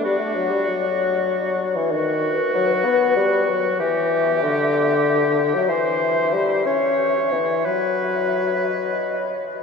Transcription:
0.04 G3 F#4 D5
0.19 A3
0.34 F#3
0.51 G3
0.67 F#3
1.76 E3
1.91 D#3 F#4 B4
2.54 F#3
2.84 B3
3.16 G3
3.49 F#3
3.80 E3 G4 E5
4.43 D3
5.54 F#3
5.69 E3 C5 E5
6.33 G3
6.66 C#4 C#5
7.32 E3
7.65 F#3 B4 E5
8.68 D#5

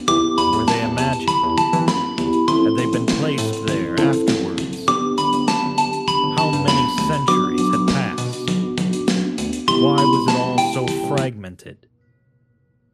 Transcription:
0.08 E2 B3 E4 G4 D6, kick, closed hi-hat
0.38 E2 B5, closed hi-hat
0.53 E2, closed hi-hat
0.68 A5, snare, closed hi-hat
0.83 E2
0.98 E2 A5, closed hi-hat
1.13 closed hi-hat
1.28 B5, kick, closed hi-hat
1.43 E2
1.58 A5, kick, closed hi-hat
1.73 E3, closed hi-hat
1.88 F#2 B5, snare, closed hi-hat
2.18 E2 B3 E4 G4, kick, closed hi-hat
2.33 closed hi-hat
2.48 A1 C4 E4 A4 C6, kick, closed hi-hat
2.78 A1, closed hi-hat
2.93 A1, closed hi-hat
3.08 A1, snare, closed hi-hat
3.38 A2, closed hi-hat
3.53 closed hi-hat
3.68 A1, kick, closed hi-hat
3.98 A1 C4 E4 A4, kick, closed hi-hat
4.13 closed hi-hat
4.28 A1, snare, closed hi-hat
4.58 F#1, kick, closed hi-hat
4.73 closed hi-hat
4.88 G1 B3 D4 G4 D6, kick, closed hi-hat
5.18 G1 B5, closed hi-hat
5.33 G1, closed hi-hat
5.48 A5, snare, closed hi-hat
5.63 G1
5.78 G1 A5, closed hi-hat
5.93 closed hi-hat
6.08 B5, kick, closed hi-hat
6.23 G1
6.38 A5, kick, closed hi-hat
6.53 G2, closed hi-hat
6.68 E2 B5, snare, closed hi-hat
6.98 D2, kick, closed hi-hat
7.13 closed hi-hat
7.28 B1 B3 D4 F#4 D6, kick, closed hi-hat
7.58 B1, closed hi-hat
7.73 B1, closed hi-hat
7.88 B1, snare, closed hi-hat
8.18 B2, closed hi-hat
8.33 closed hi-hat
8.48 B1, kick, closed hi-hat
8.78 B1, kick, closed hi-hat
8.93 closed hi-hat
9.08 B1, snare, closed hi-hat
9.38 D2, closed hi-hat
9.53 closed hi-hat
9.68 E1 B3 E4 G4 C6, kick, closed hi-hat
9.98 E1 B5, closed hi-hat
10.13 E1, closed hi-hat
10.28 A5, snare, closed hi-hat
10.43 E1
10.58 E1 G5, closed hi-hat
10.73 closed hi-hat
10.88 kick, closed hi-hat
11.03 E1
11.18 kick, closed hi-hat

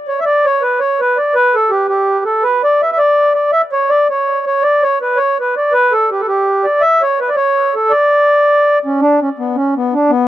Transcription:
0.08 C#5
0.20 E5
0.25 D5
0.46 C#5
0.62 B4
0.80 C#5
1.01 B4
1.17 D5
1.35 B4
1.55 A4
1.70 G4
1.89 G4
2.25 A4
2.43 B4
2.64 D5
2.82 E5
2.92 E5
2.98 D5
3.35 D5
3.52 E5
3.72 C#5
3.90 D5
4.10 C#5
4.46 C#5
4.63 D5
4.83 C#5
5.02 B4
5.17 C#5
5.40 B4
5.56 D5
5.73 B4
5.92 A4
6.11 G4
6.20 A4
6.28 G4
6.64 D5
6.81 E5
7.02 C#5
7.20 B4
7.29 D5
7.36 C#5
7.75 A4
7.90 D5
8.85 C#4
9.01 D4
9.22 C#4
9.39 B3
9.56 C#4
9.77 B3
9.94 D4
10.10 B3

